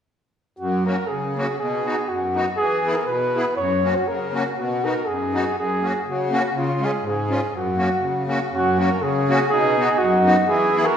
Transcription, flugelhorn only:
0.59 F#4
0.86 A#4
1.07 G#4
1.59 G#4
2.09 F#4
2.57 G#4
2.94 A#4
3.06 B4
3.56 C#5
3.96 F#4
4.08 A#4
4.58 F#4
4.84 A#4
5.06 G#4
5.59 G#4
6.10 F#4
6.58 F4
6.84 G#4
7.07 G#4
7.56 F#4
8.54 F#4
8.79 A#4
9.02 G#4
9.49 G#4
9.98 F#4
10.47 G#4
10.85 A#4

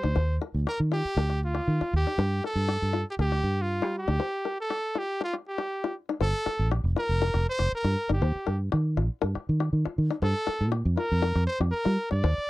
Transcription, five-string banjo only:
0.03 D#4
0.16 C5
0.42 A#4
0.67 G4
0.92 F4
1.17 A#4
1.30 G4
1.55 G4
1.81 F4
2.07 D#4
2.19 muted five-string banjo stroke
2.44 A#4
2.68 G4
2.93 F4
3.19 A#4
3.32 G4
3.82 F4
4.08 D#4
4.20 C5
4.45 A#4
4.70 G4
4.95 F4
5.21 muted five-string banjo stroke
5.33 G4
5.58 G4
5.84 F4
6.09 D#4
6.21 C5
6.46 A#4
6.71 G4
6.96 F4
7.22 A#4
7.34 G4
7.59 G4
7.84 F4
8.09 D#4
8.22 C5
8.47 A#4
8.72 G4
8.97 F4
9.22 A#4
9.35 G4
9.60 G4
9.85 F4
10.10 D#4
10.22 C5
10.47 A#4
10.72 G4
10.97 F4
11.22 A#4
11.35 G4
11.61 G4
11.85 F4
12.11 muted five-string banjo stroke
12.24 C5

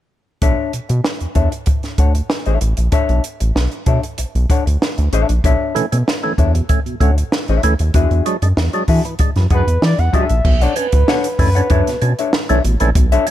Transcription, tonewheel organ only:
5.44 B2
5.75 D3 E3 A3 C#4
5.92 A3 C#4
6.23 D3 E3 A3 C#4
6.55 B2
6.69 A3 C#4
6.86 B2
7.00 A3 C#4
7.63 D3 E3 A3 C#4
7.95 E3
8.26 F#3 G#3 D4
8.43 G#3 D4
8.73 F#3 G#3 D4
9.05 E3
9.20 G#3 D4
9.37 E3
9.51 G#3 D4
10.14 F#3 G#3 D4
10.46 B2
10.76 C#4 D4
11.08 B2
11.39 E3 A3 C#4 D4
11.56 C#4 D4
11.71 C#4 D4
11.87 B2
12.02 C#4 D4
12.49 E3 A3 C#4 D4
12.64 B2
12.80 E3 A3 C#4 D4
12.96 B2
13.27 C#4 D4

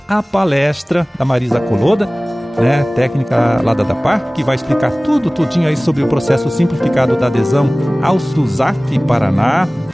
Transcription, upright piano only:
1.51 A#1 A#2 F4 A#4 D5
2.57 F4 A#4 D5
3.37 C2 C3 D#4 C5 D5
4.70 D#4 C5 D#5
6.01 F3 A#3 D4
6.27 A#3 A#4
6.80 F3 A#3 C4 D4 C5
7.08 A#3 A#4
7.34 G3 G4
7.61 D#3 C4 D4
7.80 A4
7.87 G3 G4
8.95 D#3 C4 D4

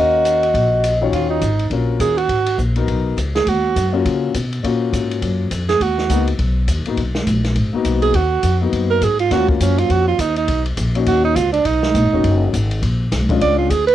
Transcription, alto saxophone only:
Already playing: F#4
1.14 F4
1.30 D#4
2.01 G#4
2.18 F#4
3.36 G#4
3.49 F#4
5.69 G#4
5.82 F#4
8.02 G#4
8.16 F#4
8.91 A#4
9.04 G#4
9.20 F4
9.33 F#4
9.50 A#3
9.62 C#4
9.79 F4
9.91 F#4
10.08 F4
10.21 D#4
10.37 D#4
11.08 F#4
11.25 D#4
11.36 F4
11.53 D4
11.65 D#4
13.42 D5
13.58 F4
13.70 G#4
13.87 B4

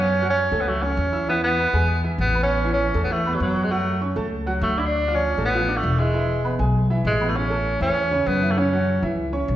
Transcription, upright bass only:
Already playing: F#2
0.52 C#2
0.97 E2
1.73 E2
2.18 A1
2.94 E2
3.40 F#2
4.16 C#2
4.61 D2
5.37 A1
5.83 E1
6.59 B1
7.05 A1
7.80 E2
8.26 F#2
9.03 C#2
9.48 B1

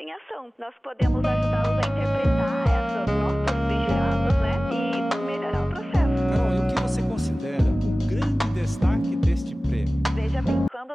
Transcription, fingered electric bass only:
1.02 G#1
2.25 A#1
3.07 C#2
3.89 F#1
5.53 F#1
5.94 B1
6.77 B1
7.17 D#2
7.59 G#1
8.82 A#1
9.64 C#2
10.46 F#1

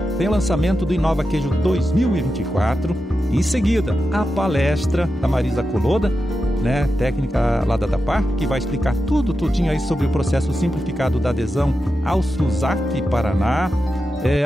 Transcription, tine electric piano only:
Already playing: G3 A#3 D4 F4 A#4
0.00 C5
0.97 G3 A#3 D4 F4 A4
1.25 A#5
1.51 F#3 C4 D4 D#4 A4 D#5
2.04 F#3 C4 D4 D#4 F#4
3.10 F#3 C4 D4 D#4 F#4
3.89 F#3 C4 D4 D#4 A4
4.16 F#3 C4 D4 D#4 F#4
5.22 F#3 C4 D4 D#4 F#4 D5
5.50 F#5
5.76 A#5
6.02 G3 A#3 D4 F4 A4
6.28 G3 A#3 D4 F4 A#4
7.35 G3 A#3 D4 F4 A4
7.43 A#4
8.14 G3 A#3 D4 F4 G4
8.41 G3 A#3 D4 F4 A#4
9.48 F5
9.62 G5
9.74 A5
9.88 F5
10.00 F#3 C4 D4 D#4 A4
10.53 F#3 C4 D4 D#4 F#4
11.59 F#3 C4 D4 D#4 A4
12.39 F#3 C4 D4 D#4 C5
12.66 F#3 C4 D4 D#4 C5
13.73 A5
13.87 D#5 G5
13.99 F#5
14.13 D5
14.26 C5 D5

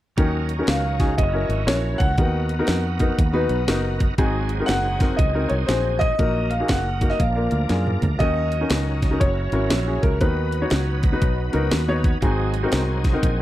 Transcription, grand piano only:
0.68 F5
1.17 D#5
1.67 C#5
1.98 F#5
4.66 F#5
5.16 D#5
5.49 C#5
5.66 C5
5.99 D#5
6.50 F5
6.68 F#5
7.10 D#5
7.19 F5
8.19 D#5
9.20 C#5
10.02 A#4
10.21 B4

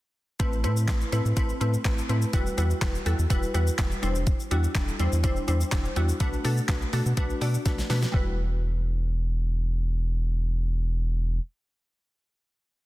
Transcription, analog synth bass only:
0.40 A1
0.64 A2
0.88 A1
1.12 A2
1.25 A2
1.37 A1
1.61 A2
1.85 A1
2.09 A2
2.34 E1
2.58 E2
2.82 E1
3.06 E2
3.19 E2
3.30 E1
3.54 E2
3.79 E1
4.03 E1
4.51 E2
4.75 E1
5.00 E2
5.12 E2
5.24 E1
5.48 E2
5.72 E1
5.96 E2
6.20 B1
6.45 B2
6.69 B1
6.93 B2
7.06 B2
7.17 B1
7.41 B2
7.66 B1
7.90 B2
8.14 E1

